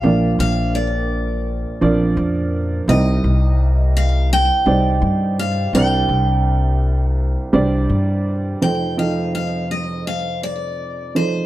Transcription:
Already playing: steel-string acoustic guitar F5
0.03 upright bass A#1, upright piano A#1 A#2 F3 D4 A#4 D5
0.39 upright bass A#1, steel-string acoustic guitar F5
0.75 steel-string acoustic guitar D5
1.81 upright bass A#1, upright piano F3 D4 A#4 D5
2.17 upright bass F2
2.88 upright bass C2, upright piano C2 C3 G3 D#4 C5 D#5, steel-string acoustic guitar D#5
3.24 upright bass C2
3.97 steel-string acoustic guitar F5
4.33 steel-string acoustic guitar G5
4.66 upright bass C2, upright piano G3 D#4 C5 D5
5.02 upright bass G2
5.39 steel-string acoustic guitar F5
5.73 upright bass C2, upright piano C2 C3 G3 D4 C5 D5, steel-string acoustic guitar G5
6.09 upright bass C2
7.12 steel-string acoustic guitar F5
7.53 upright bass C2, upright piano G3 D4 C5 D5
7.89 upright bass G2
8.61 upright piano F1 F2 F3 D#4 A4 C5, steel-string acoustic guitar G5
8.97 upright piano F3 D#4 A4 D#5, steel-string acoustic guitar F5
9.35 steel-string acoustic guitar F5
9.71 steel-string acoustic guitar D#5
10.07 steel-string acoustic guitar F5
10.43 steel-string acoustic guitar D5
11.15 upright piano F3 D#4 A4 C5, steel-string acoustic guitar C5

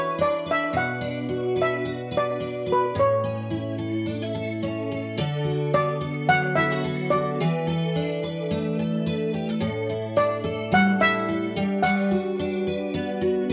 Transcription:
Already playing: steel-string acoustic guitar E3 D4 E4 B4, steel pan C#5
0.18 steel-string acoustic guitar D4, steel pan D5
0.46 steel-string acoustic guitar B4
0.51 steel pan E5
0.73 steel-string acoustic guitar B2, steel pan F#5
1.01 steel-string acoustic guitar D4
1.29 steel-string acoustic guitar F#4
1.56 steel-string acoustic guitar B4
1.62 steel pan E5
1.85 steel-string acoustic guitar F#4
2.11 steel-string acoustic guitar B4
2.17 steel pan D5
2.40 steel-string acoustic guitar D4
2.66 steel-string acoustic guitar B4
2.72 steel pan B4
2.95 steel-string acoustic guitar A2
2.99 steel pan C#5
3.24 steel-string acoustic guitar C#4
3.50 steel-string acoustic guitar E4
3.78 steel-string acoustic guitar A4
4.06 steel-string acoustic guitar D4
4.22 steel-string acoustic guitar E4
4.35 steel-string acoustic guitar A4
4.63 steel-string acoustic guitar C#4
4.91 steel-string acoustic guitar A4
5.18 steel-string acoustic guitar D3 A4
5.44 steel-string acoustic guitar F#4
5.74 steel-string acoustic guitar B3, steel pan D5
6.01 steel-string acoustic guitar A4
6.29 steel-string acoustic guitar F#3, steel pan F#5
6.55 steel-string acoustic guitar E4, steel pan E5
6.72 steel-string acoustic guitar F#4
6.84 steel-string acoustic guitar A4
7.10 steel-string acoustic guitar F#4, steel pan D5
7.40 steel-string acoustic guitar E3 B4
7.67 steel-string acoustic guitar A4
7.96 steel-string acoustic guitar D4
8.23 steel-string acoustic guitar B4
8.51 steel-string acoustic guitar A3
8.79 steel-string acoustic guitar A4
9.06 steel-string acoustic guitar B4
9.34 steel-string acoustic guitar G4
9.49 steel-string acoustic guitar A4
9.60 steel-string acoustic guitar A2 A4
9.89 steel-string acoustic guitar E4
10.16 steel-string acoustic guitar D4, steel pan D5
10.44 steel-string acoustic guitar A4
10.72 steel-string acoustic guitar G3, steel pan F#5
11.00 steel-string acoustic guitar E4, steel pan E5
11.29 steel-string acoustic guitar A4
11.56 steel-string acoustic guitar G3
11.83 steel-string acoustic guitar G3 B4, steel pan F#5
12.11 steel-string acoustic guitar F#4
12.39 steel-string acoustic guitar D4
12.67 steel-string acoustic guitar B4
12.94 steel-string acoustic guitar B3
13.21 steel-string acoustic guitar F#4

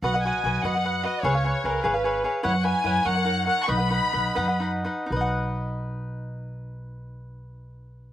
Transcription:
0.02 upright bass B1, cavaquinho F#4 B4 D#5 F#5, violin section F#5
0.14 cavaquinho B4 D#5 F#5
0.25 cavaquinho F#4 B4 D#5 F#5, violin section G#5
0.44 upright bass B1, cavaquinho F#4 B4 D#5 F#5
0.63 upright bass F#2, cavaquinho F#4 B4 D#5 F#5, violin section F#5
0.74 cavaquinho B4 D#5 F#5
0.84 cavaquinho F#4 B4 D#5 F#5
1.04 cavaquinho F#4 B4 D#5 F#5, violin section D#5
1.23 upright bass C#2, cavaquinho G#4 B4 C#5 F5, violin section C#5
1.35 cavaquinho B4 C#5 F5
1.44 cavaquinho G#4 B4 C#5 F5
1.64 upright bass C#2, cavaquinho G#4 B4 C#5 F5, violin section A#4
1.84 upright bass G#1, cavaquinho G#4 B4 C#5 F5, violin section B4
1.94 cavaquinho B4 C#5 F5
2.04 cavaquinho G#4 B4 C#5 F5
2.24 cavaquinho G#4 B4 C#5 F5
2.43 upright bass F#2, cavaquinho E4 B4 C#5 F#5, violin section F#5
2.54 cavaquinho C#5
2.64 cavaquinho E4 B4 C#5 F#5, violin section G#5
2.84 upright bass F#2, cavaquinho E4 B4 C#5 F#5
3.05 upright bass F#2, cavaquinho D#4 A#4 C#5 F#5, violin section F#5
3.15 cavaquinho A#4 C#5 F#5
3.24 cavaquinho D#4 A#4 C#5 F#5
3.46 cavaquinho D#4 A#4 C#5 F#5, violin section F#5
3.63 violin section C#6
3.68 upright bass B1, cavaquinho D#4 B4 D#5 F#5, violin section B5
3.77 cavaquinho B4 D#5 F#5
3.90 cavaquinho D#4 B4 D#5 F#5
4.13 upright bass B1, cavaquinho D#4 B4 D#5 F#5
4.35 upright bass F#2, cavaquinho D#4 B4 D#5 F#5
4.48 cavaquinho B4 D#5 F#5
4.60 cavaquinho D#4 B4 D#5 F#5
4.84 cavaquinho D#4 B4 D#5 F#5
5.06 cavaquinho D#4
5.10 upright bass B1, cavaquinho B4
5.16 cavaquinho D#5
5.21 cavaquinho F#5

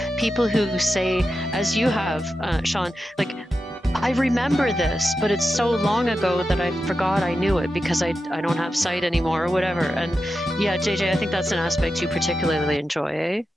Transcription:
Already playing: fingered electric bass B1, lead electric guitar D5
0.20 lead electric guitar D#5, closed hi-hat
0.53 clean electric guitar F#3 C4 D#4 A4, snare, closed hi-hat
0.86 tonewheel organ A3 C4 D#4 F#4, closed hi-hat
1.19 fingered electric bass E2, tonewheel organ G3 B3 D4 F#4, lead electric guitar E5, kick, closed hi-hat
1.53 fingered electric bass E2, closed hi-hat
1.86 clean electric guitar G3 B3 D4 F#4, snare, closed hi-hat
2.19 closed hi-hat
2.48 lead electric guitar D5, kick, closed hi-hat
2.52 fingered electric bass E2
2.85 closed hi-hat
3.18 clean electric guitar G3 B3 D4 F#4, snare, closed hi-hat
3.51 tonewheel organ G3 B3 D4 F#4, kick, closed hi-hat
3.70 muted fingered electric bass stroke
3.83 fingered electric bass E2, tonewheel organ F#3 G3 B3 D4, kick, closed hi-hat
4.18 closed hi-hat
4.50 clean electric guitar G3 B3 D4 F#4, lead electric guitar G5, snare, closed hi-hat
4.84 lead electric guitar E5, kick, closed hi-hat
5.05 lead electric guitar G5
5.17 fingered electric bass E2, lead electric guitar E5, closed hi-hat
5.39 lead electric guitar D5
5.51 lead electric guitar B4, closed hi-hat
5.73 lead electric guitar D5
5.83 clean electric guitar G3 B3 D4 F#4, lead electric guitar B4, snare, closed hi-hat
6.05 lead electric guitar A4
6.16 tonewheel organ G3 B3 D4 F#4, closed hi-hat
6.20 lead electric guitar G4
6.39 lead electric guitar A4
6.49 fingered electric bass E2, tonewheel organ G3 B3 D4 F#4, lead electric guitar G4, kick, closed hi-hat
6.71 lead electric guitar E4
6.83 fingered electric bass E2, lead electric guitar D4, closed hi-hat
7.15 clean electric guitar G3 B3 D4 F#4, snare, closed hi-hat
7.49 kick, closed hi-hat
7.82 fingered electric bass E2, closed hi-hat
8.15 closed hi-hat
8.47 clean electric guitar G3 B3 D4 F#4, snare, closed hi-hat
8.80 tonewheel organ G3 B3 D4 E4, closed hi-hat
9.00 muted fingered electric bass stroke
9.13 fingered electric bass E2, tonewheel organ G3 B3 D4 F#4, kick, closed hi-hat
9.48 closed hi-hat
9.80 clean electric guitar G3 B3 D4 F#4, snare, closed hi-hat
10.13 lead electric guitar B4, kick, closed hi-hat
10.35 lead electric guitar D5
10.46 fingered electric bass E2, lead electric guitar B4, closed hi-hat
10.67 lead electric guitar D5
10.80 lead electric guitar B4, closed hi-hat
11.01 lead electric guitar D5
11.12 clean electric guitar G3 B3 D4 F#4, snare, closed hi-hat
11.17 lead electric guitar B4
11.34 lead electric guitar D5
11.45 tonewheel organ G3 B3 D4 F#4, lead electric guitar B4, closed hi-hat
11.66 lead electric guitar D5
11.78 fingered electric bass E2, tonewheel organ G3 B3 D4 E4, lead electric guitar B4, kick, closed hi-hat
12.00 lead electric guitar D5
12.11 fingered electric bass E2, closed hi-hat
12.15 lead electric guitar G5
12.44 clean electric guitar G3 B3 D4 F#4, snare, closed hi-hat

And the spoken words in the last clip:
people who say, as you have, uh, Sean, like I remember this, but it's so long ago that I forgot I knew it because I I don't have sight Yeah. anymore or whatever. Mm-hmm. And yeah, JJ, I think that's an aspect you particularly enjoy, eh?